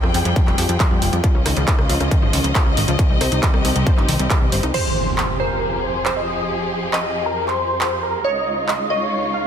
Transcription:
Already playing: F3 C4 G#4 G5
0.03 F2 C4, cross-stick
0.14 F2 F3, open hi-hat
0.25 F2 G3, closed hi-hat
0.36 F3, kick, closed hi-hat
0.47 F1 G3, clap
0.58 F2 G4, open hi-hat
0.69 F2 C4, closed hi-hat
0.80 F3, kick, clap, closed hi-hat
0.91 F2 G3
1.02 F1 F3, open hi-hat
1.13 F2 G3, closed hi-hat
1.24 C#3 C#4 F4 D#5, kick, closed hi-hat
1.35 C#2 C#4
1.46 C#2 D#3, cross-stick, open hi-hat
1.57 C#2 F3, closed hi-hat
1.68 D#3, kick, clap, closed hi-hat
1.78 C#2 F3, cross-stick
1.89 C#2 F4, open hi-hat
2.00 C#2 C#4, cross-stick, closed hi-hat
2.11 D#3, kick, closed hi-hat
2.22 G#1 F3
2.33 C#2 D#3, open hi-hat
2.44 C#2 F3, closed hi-hat
2.55 F4, kick, clap, closed hi-hat
2.66 C#2 C#4
2.77 G#1 D#3, open hi-hat
2.88 C#2 F3, closed hi-hat
2.99 C3 D#3 C4 G4, kick, closed hi-hat
3.10 C2 G3
3.21 C2 C5, cross-stick, open hi-hat
3.32 C2 D#4, closed hi-hat
3.43 D#3, kick, clap, closed hi-hat
3.54 C2 G3, cross-stick
3.65 C2 D#3, open hi-hat
3.76 C2 G3, closed hi-hat
3.86 C5, kick, closed hi-hat
3.97 G1 D#4, clap
4.08 C2 D#3, open hi-hat
4.19 C2 G3, closed hi-hat
4.30 D#3, kick, clap, closed hi-hat
4.41 C2 G3
4.52 G1 C5, open hi-hat
4.63 C2 D#4, closed hi-hat
4.74 F2 F3 G4 G#4 C5, crash, impact
5.18 C5, clap
5.40 A#4 C5
5.84 C5
6.06 C5, clap
6.16 D#5
6.93 D#5, clap
7.26 A#4
7.48 C5, clap
7.81 C5, clap
8.03 A#4
8.24 C#2 C#3 D#4 F4 C#5 D#5
8.68 D#5, clap
8.90 C#5 D#5
9.34 F5

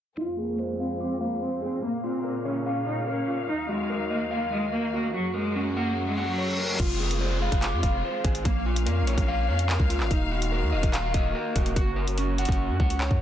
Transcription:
0.17 F2 F3 G#3 C4 F4
0.38 A#3 G#4
0.59 C5
0.80 C4 F5
1.00 C4 D6
1.21 A#3 F5
1.42 C4 C5
1.62 C4 G#4
1.82 A#2 C#3 A#3 F5
2.04 C4 F4
2.24 A#4
2.45 C#4 C#5
2.66 C#4 F5
2.86 D#4 C#5
3.07 C#4 A#4
3.28 F4
3.49 D#2 D#3 F#3 D#4
3.69 G#3 F#4
3.90 A#4
4.10 A#3 D#5
4.31 A#3 F5
4.52 G#3 D#5
4.73 A#3 A#4
4.93 A#3 F#4
5.14 F#2 C#3 F#3 A#3 F#4
5.34 G#3 A#4
5.56 C#4
5.76 A#3 F#5
5.97 reverse cymbal
6.07 G#3
6.18 F#5
6.28 F#3
6.38 C#5
6.59 A#4
6.80 F1 G#3 C4 F4, kick, closed hi-hat, crash, downlifter
7.00 G#4
7.11 closed hi-hat
7.21 C5
7.42 F5
7.52 F1, kick, closed hi-hat
7.62 D6, clap, closed hi-hat
7.73 F2
7.83 F1 F5, kick, closed hi-hat
8.05 C5
8.24 G#1 G#4, kick, closed hi-hat
8.35 closed hi-hat
8.45 A#1 A#3 C#4 F5, kick, closed hi-hat
8.66 F4
8.76 closed hi-hat
8.86 F2 A#4, closed hi-hat
9.02 A#1
9.07 C#5, closed hi-hat
9.18 A#1, kick, closed hi-hat
9.28 F5
9.48 F2 C#5
9.59 closed hi-hat
9.69 A#4, clap
9.80 C#2, kick
9.90 F4, closed hi-hat
10.00 G#1, clap
10.11 D#1 D#3 A#3 D#4 F#4, kick, closed hi-hat
10.31 F#4
10.42 closed hi-hat
10.52 A#4
10.62 D#2
10.72 D#1 D#5
10.83 D#1, kick, closed hi-hat
10.93 F5, clap, closed hi-hat
11.14 D#1 D#5, kick, closed hi-hat
11.35 A#4
11.56 D#1 F#4, kick, closed hi-hat
11.66 closed hi-hat
11.76 F#1 C#4 F#4, kick, closed hi-hat
11.96 A#4
12.07 closed hi-hat
12.18 C#4, closed hi-hat
12.38 F#5, closed hi-hat
12.45 F#1, kick, closed hi-hat
12.52 closed hi-hat
12.69 F#2
12.80 C#2 F#5, kick
12.90 closed hi-hat
13.00 C#5, clap
13.11 F#2, kick

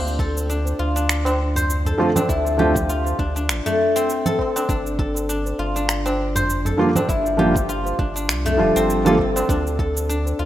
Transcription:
Already playing: D2 A3 C4 D4 F4 G4 C5
0.07 cabasa
0.19 A4, kick
0.37 tabla na, cabasa
0.50 D4, cabasa
0.65 tabla tin, cabasa
0.79 D2 F4, tabla tin
0.96 D4, cabasa
1.09 finger snap, cabasa
1.25 D4, tabla na, cabasa
1.38 tabla tin
1.56 C5, tabla ge, cabasa
1.70 cabasa
1.85 A4, tabla ge, cabasa
1.98 D3 F3 A3 C4 F4
2.15 D4, tabla na, tabla tin, low conga, cabasa
2.29 D2 E4, kick, cabasa
2.47 cabasa
2.57 D3 F3 A3 C4 F4 G4, tabla ge, low conga
2.76 kick, tabla na, cabasa
2.89 F4, cabasa
3.06 tabla tin, cabasa
3.19 D2 D4, kick
3.36 D4, cabasa
3.49 A1, finger snap, cabasa
3.66 A3, tabla ge, cabasa
3.96 C4, cabasa
4.10 cabasa
4.25 A4, tabla tin, low conga, cabasa
4.39 kick, tabla na
4.56 D4, tabla na, cabasa
4.69 G1 D4, kick, cabasa
4.87 cabasa
4.99 A4, kick
5.15 tabla na, cabasa
5.29 D4, cabasa
5.46 tabla tin, cabasa
5.59 G1 F4
5.76 D4, cabasa
5.89 finger snap, cabasa
6.06 D4, tabla na, cabasa
6.19 tabla tin
6.35 C5, tabla ge, cabasa
6.50 cabasa
6.65 A4, tabla ge, cabasa
6.77 D3 F3 G3 A#3 F4
6.96 D4, tabla na, tabla tin, low conga, cabasa
7.09 G1 E4, kick, cabasa
7.26 cabasa
7.37 D3 F3 G3 A#3 F4 G4, tabla ge, low conga
7.56 kick, tabla na, cabasa
7.69 F4, cabasa
7.85 tabla tin, cabasa
7.99 G1 D4, kick
8.16 D4, cabasa
8.29 C2, finger snap, cabasa
8.45 A3, tabla ge, cabasa
8.57 D1 D3 F3 G3 F4
8.76 G1 C4, cabasa
8.90 cabasa
9.05 D3 F3 G3 A#3 F4 A4, tabla tin, low conga, cabasa
9.19 kick, tabla na
9.36 D4, tabla na, cabasa
9.49 D2 D4, kick, cabasa
9.67 cabasa
9.79 A4, kick
9.96 tabla na, cabasa
10.09 D4, cabasa
10.26 tabla tin, cabasa
10.39 D2 F4, tabla tin

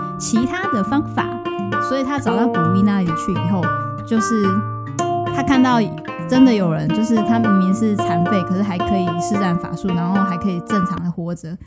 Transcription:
Already playing: D4 F4
0.36 F4
0.63 D4
1.18 F4
1.45 F4
1.72 D4
2.27 A#3
2.54 D4
3.08 D4
3.36 D#4
3.63 D4
4.17 G4
4.44 D4
4.99 F4
5.26 F4
5.54 D#4
6.08 C4
6.35 D#4
6.89 D#4
7.17 F4
7.44 D4
7.99 F4
8.26 D4
8.80 F4
9.07 F4
9.34 D4
9.88 A#3
10.15 D4
10.70 D4

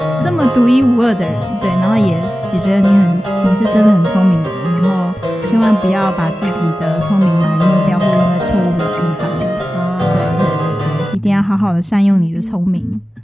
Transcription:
Already playing: C#5
0.00 D#3 C#4
0.40 F3 C4 G#4 C5
1.01 A#3
1.21 G#3
1.42 A#3
1.61 C3 C4 C5
1.82 C#4
2.02 C4
2.23 A#3
2.43 G#3
2.64 G3
2.84 F3 F4 C5
3.25 G3 G#4 F5
3.45 A#4
3.65 G#3 C5 D#5
4.05 A#3 A#4 C#5
4.44 C4 G4
4.64 G#4
4.83 C#4 A#4
5.23 E3 C5
5.42 A#4
5.62 G#3 F4 C5
5.82 C#5
6.02 G3 G4 C5
6.22 E5
6.42 F3 G#4 F5
6.81 D#3
7.01 C#5
7.21 F3 C5
7.41 D#5
7.60 D#3 G3 G4 C5
8.00 C3 G#3 C5 D#5
8.19 F5
8.40 G2 A#3 A#4 G5
8.79 G#2 C4 G#4 F5
8.86 G5
8.93 F5
9.19 A#2 D5
9.40 D#5
9.60 C3 F5
10.00 D3 B3 G4 G5
10.19 F4
10.39 D#3 G4 C5
10.59 G#4
10.79 D3 G4 D5
10.99 B4

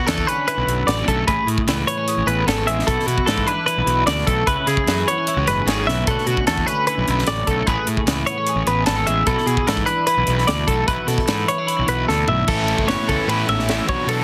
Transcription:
Already playing: B3 F#4
0.07 E2 D3 A4, snare, closed hi-hat
0.18 kick
0.27 C#4 B4, closed hi-hat
0.47 E4 B4, closed hi-hat
0.57 B1
0.66 B1 F#2, closed hi-hat
0.87 A1 B3 D5, snare, closed hi-hat
0.97 C#4
1.08 B1 A3 A4, kick, closed hi-hat
1.27 A1 A2 G#4 B4, kick, closed hi-hat
1.46 A2, closed hi-hat
1.58 kick
1.66 C#2 E3, snare, closed hi-hat
1.87 B3 C#5, closed hi-hat
1.98 C#4
2.08 G#4, closed hi-hat
2.17 A1
2.26 A1 E2 B4, closed hi-hat
2.46 G#1 B3 A4, snare, closed hi-hat
2.57 C#4
2.66 A1 G#3 E5, closed hi-hat
2.79 snare
2.86 B1 B2 E4 A4, kick, closed hi-hat
2.99 snare
3.07 B2 F#4, closed hi-hat
3.18 kick
3.26 G#2 E3 A4, snare, closed hi-hat
3.37 kick
3.47 D4 B4, closed hi-hat
3.66 E4 B4, closed hi-hat
3.77 B1
3.86 B1 B2, closed hi-hat
4.06 D2 D4 D5, snare, closed hi-hat
4.19 snare
4.27 B1 A3 A4, kick, closed hi-hat
4.46 C#2 C#3 E4 B4, kick, closed hi-hat
4.67 C#3 G#4, snare, closed hi-hat
4.77 kick
4.86 F#2 E3, snare, closed hi-hat
5.07 B3 C#5, closed hi-hat
5.18 C#4
5.27 E4, closed hi-hat
5.36 C#2 F#4
5.47 F#1 G#2 B4, snare, closed hi-hat
5.65 G#1 C#4 G#4, snare, closed hi-hat
5.79 snare
5.86 B1 B3 E5, snare
6.07 B1 B2 D3 A3 C#4 F#4 A4, kick, closed hi-hat
6.18 snare
6.27 B2 F#4, closed hi-hat
6.37 kick
6.47 E2 D3 A4, snare, closed hi-hat
6.58 kick
6.67 C#4 B4, closed hi-hat
6.87 E4 B4, closed hi-hat
6.98 B1
7.07 B1 F#2, closed hi-hat
7.19 snare
7.27 A1 D5, snare, closed hi-hat
7.47 B1 A3 A4, kick, closed hi-hat
7.67 A1 A2 G#4 B4, kick, closed hi-hat
7.87 A2, closed hi-hat
7.97 kick
8.06 C#2 E3, snare, closed hi-hat
8.26 B3 C#5, closed hi-hat
8.38 C#4
8.47 G#4, closed hi-hat
8.55 A1
8.66 A1 E2 B4, closed hi-hat
8.86 G#1 B3 A4, snare, closed hi-hat
8.97 C#4
9.07 A1 G#3 E5, closed hi-hat
9.27 B1 B2 E4 A4, kick, closed hi-hat
9.38 snare
9.46 B2 G#4, closed hi-hat
9.57 kick
9.67 G#2 E3 A4, snare, closed hi-hat
9.77 kick
9.86 D4 B4, closed hi-hat
10.07 E4 B4, closed hi-hat
10.17 B1
10.26 B1 B2, closed hi-hat
10.38 snare
10.47 D2 D4 D5, snare, closed hi-hat
10.67 B1 A3 A4, kick, closed hi-hat
10.87 B1 B2 E4 B4, kick, closed hi-hat
11.07 B2 A4, snare, closed hi-hat
11.18 kick, snare
11.28 G#2 E3, snare, closed hi-hat
11.48 B3 C#5, closed hi-hat
11.58 D4
11.67 E4, closed hi-hat
11.79 B1
11.88 B1 B2 B4, closed hi-hat
12.08 D2 D4 A4, snare
12.28 B1 A3 E5, floor tom
12.47 A1 A2 E3 A3 C#4 E4 A4, kick, crash
12.68 ride
12.78 F#1, kick
12.88 E3 A3 B3 C#4 E4 C#5, snare, ride
13.08 C#2 E3 A3 C#4 E4 A4, kick, ride
13.27 A2 E3 A3 C#4 B4, ride
13.31 E4
13.48 A1 G#2 A3 C#4 E4 E5, ride
13.59 snare
13.69 A2, snare, ride
13.88 B1 B2 F#3 B3 D4 F#4 C#5, kick, ride
14.06 B2 F#3 B3 D4 F#4 A4, ride

